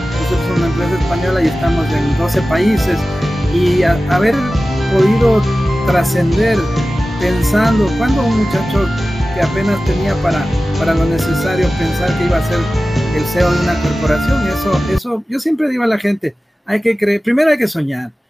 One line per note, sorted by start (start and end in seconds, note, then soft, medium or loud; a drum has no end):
0.00 0.32 A#1 medium
0.00 0.99 A#2 medium
0.00 1.00 D3 medium
0.00 0.11 F3 soft
0.00 0.11 A#3 soft
0.00 1.00 A#3 medium
0.00 0.11 D4 soft
0.00 1.01 D4 medium
0.00 1.00 F4 medium
0.00 1.01 F4 medium
0.00 0.11 A#4 soft
0.00 1.00 D5 medium
0.00 0.16 F5 medium
0.00 1.00 A#5 medium
0.11 0.56 A#2 medium
0.11 0.56 D3 medium
0.11 0.56 F3 medium
0.11 0.56 A#3 medium
0.11 0.57 D4 medium
0.11 0.57 A#4 medium
0.11 0.39 C5 medium
0.11 open hi-hat medium
0.34 0.97 A#1 medium
0.34 0.61 A#4 medium
0.34 kick medium
0.34 open hi-hat soft
0.56 0.79 F3 medium
0.56 0.79 A#3 medium
0.56 0.78 D4 medium
0.56 0.79 G4 medium
0.56 0.77 A#4 medium
0.56 snare loud
0.56 open hi-hat medium
0.78 1.00 F3 soft
0.78 1.01 A#3 soft
0.78 1.01 D4 soft
0.78 1.23 A4 medium
0.78 1.01 A#4 soft
0.78 open hi-hat medium
1.01 1.63 A1 medium
1.01 1.23 A2 medium
1.01 1.23 F3 medium
1.01 2.77 A3 medium
1.01 1.23 C4 medium
1.01 1.23 F4 medium
1.01 2.76 G4 medium
1.01 1.21 G4 medium
1.01 2.77 F5 medium
1.01 2.76 A5 medium
1.01 kick loud
1.01 open hi-hat medium
1.22 1.44 C4 soft
1.22 1.45 F4 soft
1.22 1.45 G4 medium
1.22 open hi-hat soft
1.44 1.88 F3 medium
1.44 1.89 C4 medium
1.44 1.88 F4 medium
1.44 1.90 G4 medium
1.44 snare loud
1.44 open hi-hat medium
1.67 2.09 A1 medium
1.67 1.92 G5 medium
1.67 kick medium
1.67 open hi-hat medium
1.89 2.33 A2 medium
1.89 2.32 F3 medium
1.89 2.33 C4 medium
1.89 2.33 F4 medium
1.89 2.35 G4 medium
1.89 2.57 A5 medium
1.89 open hi-hat medium
2.11 2.74 A1 medium
2.11 kick medium
2.11 open hi-hat soft
2.33 2.55 F3 medium
2.33 2.56 C4 medium
2.33 2.56 F4 medium
2.33 2.54 G4 medium
2.33 snare loud
2.33 open hi-hat medium
2.55 2.78 C4 soft
2.55 2.78 F4 soft
2.55 2.78 G4 soft
2.55 2.77 G5 medium
2.55 open hi-hat medium
2.77 3.40 G1 medium
2.77 4.53 G2 medium
2.77 4.54 D3 medium
2.77 3.00 G3 medium
2.77 3.00 B3 medium
2.77 3.00 D4 medium
2.77 4.55 G4 medium
2.77 4.53 A4 medium
2.77 2.99 A4 medium
2.77 3.00 E5 medium
2.77 4.53 G5 medium
2.77 4.53 B5 medium
2.77 kick loud
2.77 open hi-hat medium
2.99 3.21 B3 soft
2.99 3.22 D4 soft
2.99 3.22 A4 soft
2.99 3.21 D5 medium
2.99 open hi-hat medium
3.22 3.44 G3 medium
3.22 3.44 B3 medium
3.22 3.44 D4 medium
3.22 3.43 A4 medium
3.22 3.43 D5 loud
3.22 snare loud
3.22 open hi-hat medium
3.44 3.86 G1 medium
3.44 3.65 B3 soft
3.44 3.65 D4 soft
3.44 3.66 A4 medium
3.44 kick medium
3.44 open hi-hat medium
3.65 4.09 G3 medium
3.65 4.09 B3 medium
3.65 4.11 D4 medium
3.65 4.11 A4 medium
3.65 open hi-hat medium
3.88 4.51 G1 medium
3.88 kick medium
3.88 open hi-hat medium
4.10 4.33 G3 medium
4.10 4.33 B3 medium
4.10 4.33 D4 medium
4.10 4.31 A4 medium
4.10 snare loud
4.10 open hi-hat medium
4.32 4.56 B3 soft
4.32 4.56 D4 soft
4.32 4.55 A4 soft
4.32 4.56 D5 medium
4.32 open hi-hat medium
4.55 5.18 C2 medium
4.55 4.77 C3 medium
4.55 6.31 E3 medium
4.55 4.78 G3 medium
4.55 4.78 C4 medium
4.55 4.77 E4 medium
4.55 6.31 G4 medium
4.55 4.76 G4 medium
4.55 4.76 E5 medium
4.55 6.31 E5 medium
4.55 6.31 C6 medium
4.55 kick loud
4.55 open hi-hat medium
4.77 4.99 C4 soft
4.77 5.00 E4 soft
4.77 4.99 G4 medium
4.77 5.03 G5 medium
4.77 open hi-hat soft
4.99 5.22 G3 medium
4.99 5.22 C4 medium
4.99 5.22 E4 medium
4.99 5.21 G4 medium
4.99 5.43 C6 medium
4.99 snare loud
4.99 open hi-hat medium
5.21 5.63 C2 medium
5.21 5.42 C4 soft
5.21 5.43 E4 soft
5.21 5.43 G4 soft
5.21 kick medium
5.21 open hi-hat medium
5.43 5.87 C3 medium
5.43 5.86 G3 medium
5.43 5.87 C4 medium
5.43 5.88 E4 medium
5.43 5.88 G4 medium
5.43 5.66 D6 medium
5.43 open hi-hat medium
5.66 6.28 C2 medium
5.66 6.10 C6 medium
5.66 kick medium
5.66 open hi-hat soft
5.88 6.10 G3 medium
5.88 6.10 C4 medium
5.88 6.10 E4 medium
5.88 6.09 G4 medium
5.88 snare loud
5.88 open hi-hat medium
6.10 6.32 C4 soft
6.10 6.32 E4 soft
6.10 6.32 G4 soft
6.10 open hi-hat soft
6.32 6.95 A#1 medium
6.32 6.54 A#2 medium
6.32 6.54 D3 medium
6.32 6.54 F3 medium
6.32 6.54 A#3 medium
6.32 6.54 D4 medium
6.32 8.07 F4 medium
6.32 8.09 F4 medium
6.32 6.52 A#4 medium
6.32 8.08 D5 medium
6.32 8.08 A#5 medium
6.32 kick loud
6.32 open hi-hat medium
6.32 shaker medium
6.54 6.75 F3 soft
6.54 6.76 A#3 soft
6.54 6.76 D4 soft
6.54 6.76 A#4 soft
6.54 6.80 D6 medium
6.54 open hi-hat medium
6.54 shaker medium
6.76 7.21 F3 medium
6.76 7.20 A#3 medium
6.76 7.20 D4 medium
6.76 7.21 A#4 medium
6.76 6.99 C6 medium
6.76 snare loud
6.76 open hi-hat medium
6.76 shaker medium
6.98 7.40 A#1 medium
6.98 7.23 A5 medium
6.98 kick medium
6.98 open hi-hat medium
6.98 shaker medium
7.20 7.65 A#2 medium
7.20 7.65 D3 medium
7.20 7.63 F3 medium
7.20 7.64 A#3 medium
7.20 7.65 D4 medium
7.20 7.65 A#4 medium
7.20 7.42 A#5 medium
7.20 open hi-hat medium
7.20 shaker medium
7.43 8.05 A#1 medium
7.43 7.67 C6 medium
7.43 kick medium
7.43 open hi-hat medium
7.43 shaker medium
7.65 7.87 F3 medium
7.65 7.87 A#3 medium
7.65 7.86 D4 medium
7.65 7.85 A#4 medium
7.65 7.90 A#5 medium
7.65 snare loud
7.65 open hi-hat medium
7.65 shaker medium
7.87 8.08 F3 soft
7.87 8.09 A#3 soft
7.87 8.09 D4 soft
7.87 8.09 A#4 soft
7.87 8.12 G5 medium
7.87 open hi-hat medium
7.87 shaker medium
8.08 8.72 A1 medium
8.08 8.31 A2 medium
8.08 8.31 F3 medium
8.08 9.87 A3 medium
8.08 8.31 C4 medium
8.08 8.31 F4 medium
8.08 13.36 G4 medium
8.08 8.30 G4 medium
8.08 9.85 F5 medium
8.08 9.85 A5 medium
8.08 8.33 A5 medium
8.08 kick loud
8.08 open hi-hat medium
8.08 shaker medium
8.31 8.53 C4 soft
8.31 8.53 F4 soft
8.31 8.53 G4 medium
8.31 8.56 C6 medium
8.31 open hi-hat medium
8.31 shaker medium
8.53 8.96 F3 medium
8.53 8.97 C4 medium
8.53 8.97 F4 medium
8.53 8.98 G4 medium
8.53 8.79 A5 medium
8.53 snare loud
8.53 open hi-hat medium
8.53 shaker medium
8.75 9.17 A1 medium
8.75 9.02 F5 medium
8.75 kick medium
8.75 open hi-hat medium
8.75 shaker medium
8.97 9.41 A2 medium
8.97 9.41 F3 medium
8.97 9.42 C4 medium
8.97 9.42 F4 medium
8.97 9.44 G4 medium
8.97 9.24 G5 medium
8.97 open hi-hat medium
8.97 shaker medium
9.20 9.83 A1 medium
9.20 9.44 A5 medium
9.20 kick medium
9.20 open hi-hat soft
9.20 shaker medium
9.42 9.64 F3 medium
9.42 9.65 C4 medium
9.42 9.64 F4 medium
9.42 9.63 G4 medium
9.42 9.85 C6 loud
9.42 snare loud
9.42 open hi-hat medium
9.42 shaker medium
9.64 9.86 C4 soft
9.64 9.87 F4 soft
9.64 9.86 G4 medium
9.64 open hi-hat medium
9.64 shaker medium
9.85 10.49 G1 medium
9.85 11.61 G2 medium
9.85 11.62 D3 medium
9.85 10.09 G3 medium
9.85 10.09 B3 medium
9.85 10.09 D4 medium
9.85 11.63 G4 medium
9.85 10.08 A4 medium
9.85 11.62 B4 medium
9.85 13.37 A5 medium
9.85 kick loud
9.85 open hi-hat medium
9.85 shaker medium
10.08 10.30 B3 soft
10.08 10.30 D4 medium
10.08 10.31 A4 medium
10.08 open hi-hat medium
10.08 shaker medium
10.30 10.53 G3 medium
10.30 10.53 B3 medium
10.30 10.52 D4 medium
10.30 10.51 A4 medium
10.30 snare loud
10.30 open hi-hat medium
10.30 shaker medium
10.52 10.95 G1 medium
10.52 10.73 B3 soft
10.52 10.74 D4 soft
10.52 10.74 A4 medium
10.52 kick medium
10.52 open hi-hat medium
10.52 shaker medium
10.74 11.17 G3 medium
10.74 11.18 B3 medium
10.74 11.18 D4 medium
10.74 11.20 A4 loud
10.74 open hi-hat medium
10.74 shaker medium
10.97 11.59 G1 medium
10.97 kick medium
10.97 open hi-hat medium
10.97 shaker medium
11.18 11.41 G3 medium
11.18 11.40 B3 medium
11.18 11.40 D4 medium
11.18 11.39 A4 medium
11.18 11.41 F5 medium
11.18 snare loud
11.18 open hi-hat medium
11.18 shaker medium
11.40 11.63 B3 soft
11.40 11.63 D4 soft
11.40 11.63 A4 soft
11.40 12.10 G5 loud
11.40 open hi-hat medium
11.40 shaker medium
11.62 12.26 A1 loud
11.62 11.85 A2 medium
11.62 11.85 E3 medium
11.62 11.85 G3 medium
11.62 11.85 C#4 medium
11.62 13.40 G4 medium
11.62 11.84 A4 medium
11.62 13.38 C#5 medium
11.62 kick loud
11.62 open hi-hat medium
11.62 shaker medium
11.85 12.07 G3 soft
11.85 12.08 C#4 medium
11.85 12.07 A4 medium
11.85 open hi-hat medium
11.85 shaker medium
12.07 12.50 E3 medium
12.07 12.51 G3 medium
12.07 12.51 C#4 medium
12.07 12.52 A4 medium
12.07 12.29 F5 medium
12.07 snare loud
12.07 open hi-hat medium
12.07 shaker medium
12.30 12.71 A1 medium
12.30 12.51 D#5 medium
12.30 kick medium
12.30 open hi-hat medium
12.30 shaker medium
12.52 12.96 A2 medium
12.52 12.95 E3 medium
12.52 12.95 G3 medium
12.52 12.96 C#4 medium
12.52 12.96 A4 medium
12.52 12.74 D#5 medium
12.52 open hi-hat medium
12.52 shaker medium
12.74 13.36 A1 medium
12.74 13.39 A4 medium
12.74 kick medium
12.74 open hi-hat medium
12.74 shaker medium
12.96 13.18 E3 medium
12.96 13.18 G3 medium
12.96 13.19 C#4 medium
12.96 13.17 A4 medium
12.96 snare loud
12.96 open hi-hat medium
12.96 shaker medium
13.18 13.41 G3 soft
13.18 13.41 C#4 soft
13.18 13.40 A4 soft
13.18 open hi-hat medium
13.18 shaker medium
13.39 13.61 D2 loud
13.39 13.62 D3 medium
13.39 13.63 A3 medium
13.39 13.99 D4 medium
13.39 13.62 D4 medium
13.39 14.98 F4 medium
13.39 13.99 F4 medium
13.39 13.60 F4 medium
13.39 13.98 A4 medium
13.39 14.98 D5 medium
13.39 13.98 D5 medium
13.39 13.64 F5 loud
13.39 14.98 A5 medium
13.39 kick loud
13.39 crash loud
13.39 shaker medium
13.61 14.47 D2 medium
13.61 13.83 A3 soft
13.61 13.84 D4 soft
13.61 13.84 F4 medium
13.61 14.09 E5 loud
13.61 snare soft
13.61 shaker loud
13.73 shaker soft
13.84 14.06 D3 medium
13.84 14.06 A3 medium
13.84 14.06 D4 medium
13.84 14.05 F4 medium
13.84 snare loud
13.84 open hi-hat medium
13.84 shaker medium
14.06 14.28 A3 soft
14.06 14.29 D4 soft
14.06 14.28 F4 medium
14.06 14.54 F5 loud
14.06 kick medium
14.06 shaker loud
14.28 14.71 D3 medium
14.28 14.72 A3 medium
14.28 14.73 D4 medium
14.28 14.73 F4 medium
14.28 kick loud
14.28 open hi-hat medium
14.28 shaker medium
14.50 14.94 D4 medium
14.50 14.94 F4 medium
14.50 14.94 A4 medium
14.50 14.94 D5 medium
14.50 14.95 D5 medium
14.50 shaker loud
14.72 14.98 D2 loud
14.72 14.94 D3 medium
14.72 14.95 A3 medium
14.72 14.95 D4 medium
14.72 14.93 F4 medium
14.72 snare loud
14.72 open hi-hat medium
14.72 shaker medium
14.94 14.98 F4 medium
14.94 kick medium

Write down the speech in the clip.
nosotros somos una empresa española y estamos en 12 países. Y haber podido trascender pensando, cuando un muchacho que apenas tenía para, para lo necesario pensar que iba a ser el CEO de una corporación. Eso, eso, yo siempre digo a la gente, hay que creer, primero hay que soñar